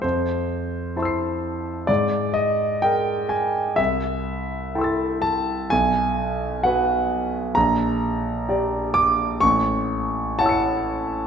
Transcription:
0.02 1.85 F2 soft
0.02 0.96 C5 medium
0.96 1.85 E4 soft
0.96 1.85 C5 soft
0.96 1.85 A5 soft
0.96 1.86 C6 soft
1.03 1.88 E6 soft
1.03 1.89 C7 soft
1.87 3.75 G#2 soft
1.87 2.35 D5 medium
2.34 2.82 D#5 medium
2.82 3.75 G#4 soft
2.82 3.75 A#4 soft
2.82 3.30 G5 medium
3.29 3.78 G#5 medium
3.76 5.66 C2 soft
3.76 5.22 E5 medium
4.75 5.67 E4 soft
4.75 5.67 A4 soft
4.75 5.67 G5 soft
4.75 5.68 C6 soft
4.81 5.70 E6 soft
4.81 5.71 A6 soft
5.22 5.70 A5 medium
5.70 7.52 B1 soft
5.70 6.64 G#5 medium
6.63 7.52 F#4 soft
6.63 7.52 B4 soft
6.63 7.55 F#5 medium
7.55 9.38 A#1 medium
7.55 8.94 A#5 medium
8.49 9.38 G4 soft
8.49 9.39 D5 soft
8.94 9.42 D6 medium
9.40 11.27 A1 medium
9.40 10.38 C#6 medium
10.39 11.27 E4 soft
10.39 11.27 C#5 soft
10.39 11.27 F#5 soft
10.39 11.27 A5 medium
10.46 11.27 E6 soft
10.46 11.27 C#7 soft

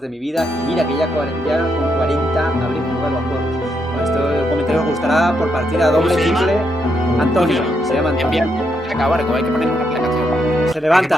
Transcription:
0.37 2.50 E2 soft
0.37 1.34 E2 soft
0.37 0.71 G3 soft
0.37 1.42 B3 soft
0.37 1.47 G4 medium
0.37 0.71 E5 soft
0.37 0.71 G5 soft
0.37 triangle soft
0.72 1.31 B3 soft
0.72 1.10 B3 soft
0.72 1.10 G5 soft
0.72 1.10 B5 soft
1.09 1.46 G3 soft
1.09 1.68 G4 soft
1.09 1.47 E5 soft
1.09 1.46 G5 soft
1.45 2.42 E2 soft
1.45 1.82 B3 soft
1.45 1.82 E4 soft
1.45 2.55 A4 medium
1.45 2.03 B4 soft
1.45 1.83 G5 soft
1.45 1.83 B5 soft
1.81 2.16 G3 soft
1.81 2.18 D4 soft
1.81 2.39 E5 soft
1.81 2.16 E5 soft
1.81 2.15 G5 soft
2.16 2.54 B3 soft
2.16 3.63 C4 soft
2.16 2.75 G4 soft
2.16 2.54 G5 soft
2.16 2.55 B5 soft
2.53 3.50 E2 soft
2.53 3.12 B2 soft
2.53 2.91 G3 soft
2.53 3.61 G4 medium
2.53 2.91 E5 soft
2.53 2.91 G5 soft
2.90 3.48 B3 soft
2.90 3.27 B3 soft
2.90 3.27 G5 soft
2.90 3.27 B5 soft
3.25 3.60 G3 soft
3.25 3.83 G4 soft
3.25 3.60 E5 soft
3.25 3.60 G5 soft
3.61 4.56 E2 soft
3.61 4.68 B3 soft
3.61 3.99 B3 soft
3.61 3.97 G4 medium
3.61 4.19 B4 soft
3.61 3.98 G5 soft
3.61 3.98 B5 soft
3.97 4.34 G3 soft
3.97 4.33 A4 medium
3.97 4.33 E5 soft
3.97 4.54 E5 soft
3.97 4.34 G5 soft
4.32 4.69 B3 soft
4.32 4.68 G4 soft
4.32 4.69 B4 medium
4.32 4.68 G5 soft
4.32 4.68 B5 soft
4.68 5.62 E2 soft
4.68 6.80 E2 soft
4.68 5.75 A3 soft
4.68 5.01 A3 soft
4.68 5.76 C5 medium
4.68 5.01 F#5 soft
4.68 5.01 C6 soft
5.03 5.39 C4 soft
5.03 5.61 C4 soft
5.03 5.39 E5 soft
5.03 5.39 A5 soft
5.38 5.76 A3 soft
5.38 5.97 A4 soft
5.38 5.75 F#5 soft
5.38 5.75 C6 soft
5.74 6.71 E2 soft
5.74 6.82 C4 soft
5.74 6.12 C4 soft
5.74 6.49 A4 medium
5.74 6.33 C5 soft
5.74 6.11 E5 soft
5.74 6.12 A5 soft
6.10 6.46 A3 soft
6.10 6.69 F#5 soft
6.10 6.46 F#5 soft
6.10 6.45 C6 soft
6.47 6.84 C4 soft
6.47 6.86 G4 soft
6.47 7.05 A4 soft
6.47 6.84 E5 soft
6.47 6.84 A5 soft
6.83 8.90 E2 soft
6.83 7.78 E2 soft
6.83 7.20 A3 soft
6.83 7.20 B3 soft
6.83 8.27 F#4 medium
6.83 7.20 F#5 soft
6.83 7.20 C6 soft
7.20 7.55 A3 soft
7.20 7.76 C4 soft
7.20 7.56 C4 soft
7.20 7.55 E5 soft
7.20 7.55 A5 soft
7.54 7.88 A3 soft
7.54 7.90 C4 soft
7.54 8.11 A4 soft
7.54 7.88 F#5 soft
7.54 7.88 C6 soft
7.90 8.83 E2 soft
7.90 8.26 B3 soft
7.90 8.26 C4 soft
7.90 8.46 C5 soft
7.90 8.25 E5 soft
7.90 8.26 A5 soft
8.24 8.60 A3 soft
8.24 8.35 G4 soft
8.24 8.80 F#5 soft
8.24 8.60 F#5 soft
8.24 8.60 C6 soft
8.33 8.43 F#4 soft
8.42 8.53 E4 soft
8.51 8.60 F#4 soft
8.59 8.95 C4 soft
8.59 8.94 A4 soft
8.59 8.94 E5 soft
8.59 8.94 A5 soft
8.94 10.73 D#2 soft
8.94 9.87 D#2 soft
8.94 9.27 A3 soft
8.94 9.30 B3 soft
8.94 9.95 A4 medium
8.94 9.27 F#5 soft
8.94 9.27 A5 soft
9.28 9.64 A3 soft
9.28 9.85 B3 soft
9.28 9.64 B3 soft
9.28 9.64 D#5 soft
9.28 9.65 B5 soft
9.64 9.99 A3 soft
9.64 10.00 B3 soft
9.64 10.20 B4 soft
9.64 9.99 F#5 soft
9.64 9.99 A5 soft
9.98 10.73 D#2 soft
9.98 10.34 B3 soft
9.98 10.73 D#4 medium
9.98 10.55 F#4 soft
9.98 10.73 B4 medium
9.98 10.34 D#5 soft
9.98 10.34 B5 soft
10.32 10.67 A3 soft
10.32 10.73 F#5 soft
10.32 10.67 F#5 soft
10.32 10.67 A5 soft
10.69 10.73 B3 soft
10.69 10.73 B4 soft
10.69 10.73 D#5 soft

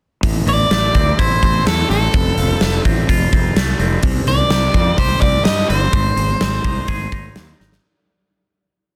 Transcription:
0.23 0.40 A1 medium
0.23 1.43 A2 medium
0.23 kick medium
0.23 open hi-hat medium
0.46 0.64 A1 medium
0.46 1.66 E3 medium
0.46 1.19 D5 medium
0.46 open hi-hat soft
0.71 0.88 A1 medium
0.71 1.65 A3 medium
0.71 snare loud
0.71 open hi-hat medium
0.95 1.12 D2 medium
0.95 1.43 C4 medium
0.95 kick medium
0.95 open hi-hat soft
1.19 1.36 A1 medium
1.19 2.14 E4 medium
1.19 1.63 C5 loud
1.19 kick medium
1.19 open hi-hat medium
1.43 1.60 A1 medium
1.43 1.90 C4 soft
1.43 kick medium
1.43 open hi-hat soft
1.66 1.83 E2 medium
1.66 2.14 A3 medium
1.66 1.89 A4 medium
1.66 snare loud
1.66 open hi-hat medium
1.90 2.07 A1 medium
1.90 2.85 C4 medium
1.90 2.81 A4 medium
1.90 open hi-hat soft
2.14 2.31 F1 medium
2.14 3.33 F2 medium
2.14 kick medium
2.14 open hi-hat medium
2.37 2.54 F1 medium
2.37 3.56 F3 medium
2.37 open hi-hat soft
2.61 2.78 F1 medium
2.61 3.55 A3 medium
2.61 snare loud
2.61 open hi-hat medium
2.85 3.02 A1 medium
2.85 3.32 C4 medium
2.85 kick medium
2.85 open hi-hat soft
3.09 3.26 F1 medium
3.09 4.04 F4 medium
3.09 kick medium
3.09 open hi-hat medium
3.32 3.50 F1 medium
3.32 3.80 C4 medium
3.32 kick medium
3.32 open hi-hat soft
3.56 3.73 C2 medium
3.56 4.04 A3 medium
3.56 snare loud
3.56 open hi-hat medium
3.79 3.96 F1 medium
3.79 4.75 C4 medium
3.79 open hi-hat soft
4.03 4.20 C2 medium
4.03 5.22 C3 medium
4.03 kick loud
4.03 open hi-hat medium
4.26 4.44 C2 medium
4.26 5.46 D#3 medium
4.26 4.98 D5 medium
4.26 open hi-hat soft
4.50 4.67 C2 medium
4.50 5.45 G3 medium
4.50 snare loud
4.50 open hi-hat medium
4.74 4.91 F2 medium
4.74 5.22 C4 medium
4.74 kick medium
4.74 open hi-hat soft
4.98 5.15 C2 medium
4.98 5.93 G4 medium
4.98 5.21 C5 medium
4.98 kick medium
4.98 open hi-hat medium
5.21 5.39 C2 medium
5.21 5.69 C4 medium
5.21 5.44 D5 loud
5.21 kick medium
5.21 open hi-hat soft
5.45 5.63 G2 medium
5.45 5.93 G3 medium
5.45 5.69 D#5 medium
5.45 snare loud
5.45 open hi-hat medium
5.69 5.86 G1 medium
5.69 6.41 C4 medium
5.69 7.56 C5 medium
5.69 open hi-hat soft
5.93 6.10 G#1 medium
5.93 7.12 G#2 medium
5.93 kick loud
5.93 open hi-hat medium
6.17 6.34 G#1 medium
6.17 7.36 G#3 medium
6.17 open hi-hat medium
6.41 6.58 G#1 medium
6.41 7.35 C4 medium
6.41 snare loud
6.41 open hi-hat medium
6.64 6.82 C2 medium
6.64 7.11 D#4 medium
6.64 kick medium
6.64 open hi-hat soft
6.88 7.05 G#1 medium
6.88 7.84 G#4 medium
6.88 kick medium
6.88 open hi-hat medium
7.12 7.29 G#1 medium
7.12 7.58 D#4 medium
7.12 kick medium
7.12 open hi-hat soft
7.36 7.53 D#2 medium
7.36 7.84 C4 medium
7.36 snare loud
7.36 open hi-hat medium
7.60 7.77 G#1 medium
7.60 7.84 D#4 medium
7.60 snare medium
7.72 snare medium

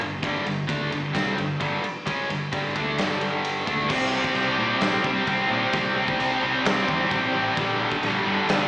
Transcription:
0.00 0.21 G1 medium
0.00 0.18 G2 medium
0.00 0.19 D3 medium
0.00 ride medium
0.23 0.44 G1 loud
0.23 0.44 G2 medium
0.23 0.44 D3 medium
0.23 0.45 G3 medium
0.23 kick loud
0.23 ride medium
0.45 0.67 G1 medium
0.45 0.64 G2 medium
0.45 0.64 D3 medium
0.45 ride medium
0.68 0.90 D2 medium
0.68 0.90 D3 medium
0.68 0.90 A3 medium
0.68 0.91 D4 loud
0.68 kick loud
0.68 ride medium
0.90 1.12 G1 medium
0.90 1.09 G2 medium
0.90 1.10 D3 medium
0.90 ride medium
1.13 1.36 C2 medium
1.13 1.36 C3 medium
1.13 1.36 G3 medium
1.13 1.37 C4 loud
1.13 kick loud
1.13 snare loud
1.13 ride medium
1.37 1.59 G1 medium
1.37 1.55 G2 medium
1.37 1.55 D3 medium
1.37 ride medium
1.60 1.82 G1 medium
1.60 1.82 G2 medium
1.60 1.82 D3 medium
1.60 1.83 G3 medium
1.60 kick medium
1.60 ride medium
1.83 muted distorted electric guitar stroke medium
1.83 muted fingered electric bass stroke soft
1.83 ride medium
2.06 2.28 C#2 medium
2.06 2.28 C#3 medium
2.06 2.29 G#3 medium
2.06 2.29 C#4 medium
2.06 kick loud
2.06 ride loud
2.29 2.50 G1 medium
2.29 2.48 G2 medium
2.29 2.48 D3 medium
2.29 ride medium
2.52 2.74 G1 medium
2.52 2.74 G2 medium
2.52 2.74 D3 medium
2.52 2.75 G3 medium
2.52 kick loud
2.52 ride loud
2.75 2.97 D2 medium
2.75 2.97 D3 medium
2.75 2.98 A3 medium
2.75 2.98 D4 medium
2.75 kick loud
2.75 ride medium
2.97 3.63 G1 medium
2.97 3.66 G2 medium
2.97 3.65 D3 medium
2.97 3.67 G3 medium
2.97 snare loud
2.97 ride medium
3.11 snare soft
3.21 ride medium
3.45 ride medium
3.66 3.88 D2 medium
3.66 3.89 D3 medium
3.66 3.89 A3 medium
3.66 3.90 D4 medium
3.66 kick medium
3.66 ride medium
3.89 4.12 C3 medium
3.89 4.13 G3 loud
3.89 7.54 C4 medium
3.89 4.13 C4 loud
3.89 7.54 G4 medium
3.89 7.54 D5 medium
3.89 kick loud
3.89 crash loud
3.89 crash medium
4.12 4.35 C3 medium
4.12 4.35 G3 medium
4.12 4.36 C4 loud
4.24 kick medium
4.24 snare soft
4.35 4.49 C2 medium
4.35 4.58 C3 medium
4.35 4.58 G3 medium
4.35 4.59 C4 loud
4.35 crash medium
4.58 4.72 A#2 medium
4.58 4.81 C3 medium
4.58 4.82 G3 medium
4.58 4.82 C4 medium
4.81 4.95 A#1 medium
4.81 5.03 C3 loud
4.81 5.04 G3 loud
4.81 5.04 C4 loud
4.81 snare loud
4.81 crash medium
5.04 5.19 C2 medium
5.04 5.25 C3 medium
5.04 5.27 G3 medium
5.04 5.27 C4 loud
5.04 kick medium
5.27 5.42 C2 medium
5.27 5.49 C3 medium
5.27 5.50 G3 loud
5.27 5.50 C4 loud
5.27 kick medium
5.27 crash medium
5.50 5.64 A#2 medium
5.50 5.71 C3 medium
5.50 5.73 G3 medium
5.50 5.73 C4 medium
5.73 5.88 C2 loud
5.73 5.94 C3 medium
5.73 5.96 G3 loud
5.73 5.95 C4 loud
5.73 kick loud
5.73 crash medium
5.96 6.11 C2 medium
5.96 6.18 C3 medium
5.96 6.19 G3 medium
5.96 6.19 C4 medium
6.08 kick medium
6.19 6.34 C2 medium
6.19 6.40 C3 medium
6.19 6.42 G3 medium
6.19 6.41 C4 medium
6.19 crash medium
6.41 6.57 C2 medium
6.41 6.64 C3 medium
6.41 6.65 G3 loud
6.41 6.65 C4 loud
6.65 6.79 C2 loud
6.65 6.87 C3 medium
6.65 6.89 G3 loud
6.65 6.88 C4 loud
6.65 snare loud
6.65 crash medium
6.88 7.03 E2 medium
6.88 7.10 C3 medium
6.88 7.12 G3 loud
6.88 7.12 C4 loud
6.88 kick medium
7.11 7.25 A#1 medium
7.11 7.32 C3 medium
7.11 7.34 G3 medium
7.11 7.34 C4 medium
7.11 kick medium
7.11 crash medium
7.33 7.48 A1 medium
7.33 7.56 C3 medium
7.33 7.57 G3 medium
7.33 7.56 C4 loud
7.56 7.85 A#1 loud
7.56 7.78 G2 medium
7.56 7.79 D3 loud
7.56 8.68 G3 medium
7.56 7.80 G3 loud
7.56 8.68 D4 medium
7.56 8.68 A4 medium
7.56 kick loud
7.56 crash medium
7.80 8.01 G2 medium
7.80 8.01 D3 medium
7.80 8.03 G3 loud
7.92 kick medium
8.02 8.17 A#1 loud
8.02 8.24 G2 medium
8.02 8.24 D3 medium
8.02 8.26 G3 medium
8.02 crash medium
8.25 8.47 G2 medium
8.25 8.40 G2 medium
8.25 8.48 D3 medium
8.25 8.49 G3 medium
8.48 8.63 G1 loud
8.48 8.68 G2 loud
8.48 8.68 D3 loud
8.48 8.68 G3 loud
8.48 snare loud
8.48 crash medium

